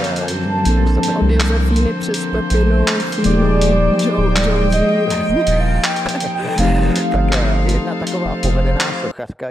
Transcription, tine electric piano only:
Already playing: D3 F3 A#3 C4 A4
0.64 F3 A#3 C4
0.68 D4 A4
3.23 F3 A#3
3.27 D#4 G4
6.56 F3 A3 C4
6.61 D#4 G4

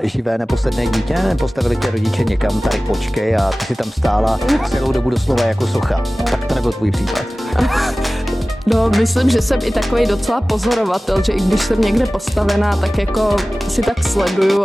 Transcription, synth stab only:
0.63 A#3 C4 F4 A4
0.86 A#3 C4 F4 A4
0.94 A#3 C4 F4 A#4
1.16 A#3 C4 F4 G4
1.75 A#3 C4 F4 A4
2.05 A#3 C4 F4 A4
2.41 A#3 C4 F4 A4
2.64 A#3 C4 F4 G4
2.72 A#3 C4 F4 A4
2.94 A#3 C4 F4 A4
4.19 A#3 C4 F4 A4
4.41 A#3 C4 F4 A4
4.49 A#3 C4 F4 A#4
4.72 A#3 C4 F4 G4
5.30 A#3 C4 F4 A4
5.61 A#3 C4 F4 A4
5.97 A#3 C4 F4 A4
6.19 A#3 C4 F4 G4
6.27 A#3 C4 F4 A4
6.49 A#3 C4 F4 A4
6.94 A#3 C4 F4 A#4
7.38 A#3 C4 F4 A4
7.75 A3 C4 D#4 G4
7.97 A3 C4 D#4 G4
8.05 A3 C4 D#4 A4
8.27 A3 C4 D#4 F4
8.86 A3 C4 D#4 G4
9.16 A3 C4 D#4 G4
9.52 A3 C4 D#4 G4
9.75 A3 C4 D#4 F4
9.83 A3 C4 D#4 G4
10.05 A3 C4 D#4 G4
11.30 A#3 D4 F4 G4
11.52 A#3 D4 F4 G4
11.60 A#3 D4 F4 A#4
11.83 A#3 D4 F4 G4
12.41 A#3 D4 F4 G4
12.72 A#3 D4 F4 G4
13.08 A#3 D4 F4 G4
13.30 A#3 D4 F4 G4
13.38 A#3 D4 F4 G4
13.61 A#3 D4 F4 G4
14.05 A#3 D4 F4 A#4
14.49 A#3 D4 F4 G4

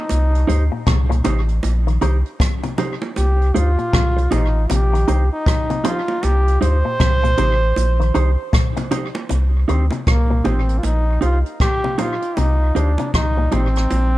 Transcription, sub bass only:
0.11 C2
0.49 D2
0.87 C2
1.26 A1
1.64 A#1
2.03 C2
3.18 C2
3.56 D2
3.94 C2
4.32 A1
4.71 A#1
5.09 C2
6.24 C2
6.62 D2
7.01 C2
7.39 A1
7.77 A#1
8.16 C2
9.31 C2
9.69 D2
10.08 C2
10.46 A1
10.84 A#1
11.23 C2
12.38 C2
12.76 D2
13.14 C2
13.53 A1
13.92 A#1

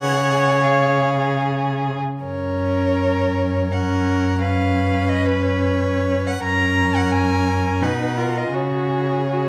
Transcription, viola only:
Already playing: C#5
2.23 C#4
3.71 C#4
4.42 C#4
6.43 C#4
7.81 D#4
8.17 F4
8.53 F#4
9.29 F#4

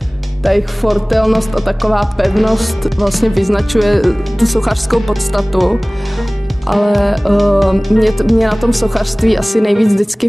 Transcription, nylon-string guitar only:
2.25 G3 G4
2.59 A#3 A#4
2.69 G3 G4
3.14 A3 A4
3.37 G3 G4
3.59 D4 D5
4.04 G3 G4
4.38 A#3 A#4
4.49 G3 G4
4.93 A3 A4
5.16 G3 G4
5.60 F#3 F#4
5.83 G3 G4
6.17 A#3 A#4
6.28 G3 G4
6.72 A3 A4
6.95 G3 G4
7.17 D4 D5
7.62 G3 G4
7.96 A#3 A#4
8.07 G3 G4
8.52 A3 A4
8.74 G3 G4
9.18 F#3 F#4
9.41 G3 G4
9.75 A#3 A#4
9.86 G3 G4

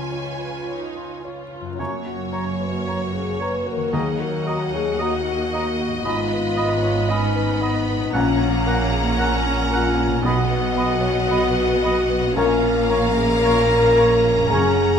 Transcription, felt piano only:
Already playing: C#2 F4
0.12 C#5
0.40 B4
0.68 C#5
0.96 F4
1.25 C#5
1.53 F4
1.79 F#2
2.06 F#4
2.33 C#5
2.60 B4
2.87 C#5
3.13 F#4
3.40 C#5
3.66 F#4
3.93 D#2
4.20 F#4
4.47 D#5
4.74 C#5
5.00 D#5
5.27 F#4
5.54 D#5
5.80 F#4
6.05 G#2
6.31 B3
6.57 D#5
6.83 C#5
7.09 D#5
7.34 B3
7.62 D#5
7.88 B3
8.14 A#1
8.41 C#4
8.66 A#4
8.93 G#4
9.19 A#4
9.45 C#4
9.71 A#4
9.97 C#4
10.23 B1
10.49 B3
10.75 D#5
11.01 C#5
11.28 D#5
11.55 B3
11.83 D#5
12.09 B3
12.36 A#1
12.63 C#4
12.90 A#4
13.16 G#4
13.42 A#4
13.69 C#4
13.96 A#4
14.23 C#4
14.50 F#2
14.77 C#4

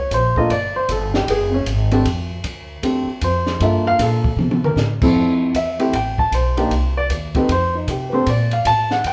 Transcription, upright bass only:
0.11 A#1
0.50 G1
0.89 G1
1.27 F#1
1.66 G#1
2.05 F2
2.44 D2
2.83 E2
3.06 muted upright bass stroke
3.22 F2
3.60 G2
3.99 A#2
4.36 C3
4.76 A2
5.15 F2
5.54 E2
5.93 A1
6.32 B1
6.71 C2
7.10 D#2
7.49 F2
7.87 C3
8.27 A#2
8.65 A2
9.04 F2

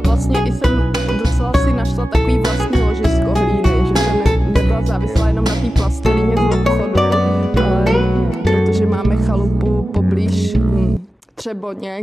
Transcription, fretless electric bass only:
0.05 B1
0.64 B1
1.25 B1
1.54 B1
2.14 B1
2.75 B1
3.05 B1
3.65 B1
4.26 B1
4.56 B1
5.16 B1
5.76 B1
6.05 B1
6.95 F#2
7.54 B1
8.45 F#2
9.05 B1
9.96 F#2
10.55 B1

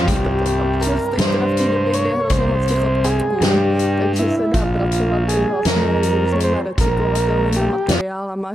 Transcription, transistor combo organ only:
0.06 G4
0.81 A#4
1.20 C5
1.94 C#5
2.32 C5
3.04 G#4
3.42 G4
4.19 E4
4.54 F4
5.28 G#4
5.67 A#4
6.33 C#5
6.44 C5
6.81 A#4
7.56 G4
7.89 F4

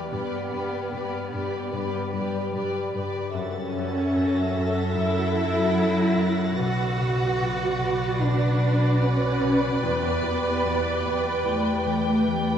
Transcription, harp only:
Already playing: E2 E3
0.12 G2
0.52 G2
0.92 G2
1.33 G2
1.73 G2
2.13 G3
2.53 G3
2.94 G2
3.34 F#2
3.74 F#2
4.15 F#2
4.56 F#2
4.96 F#2
5.36 F#3
5.78 F#3
6.19 F#2
6.59 B2
7.00 B2
7.40 B2
7.80 B2
8.20 B2
8.61 B3
9.03 B3
9.43 B2
9.83 E2
10.24 E2
10.65 E2
11.06 E2
11.45 E2
11.85 E3
12.26 E3

